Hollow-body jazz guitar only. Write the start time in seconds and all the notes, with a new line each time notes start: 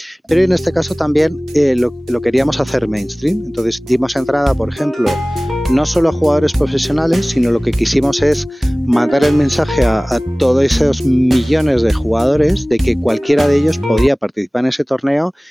4.78 D#4
4.93 F4
5.06 G#4
5.50 A#4
5.65 C5
8.93 D#4
9.09 F4
9.23 G#4
9.68 A#4
9.83 C5
13.08 D#4
13.23 F4
13.37 G#4
13.83 A#4
13.97 C5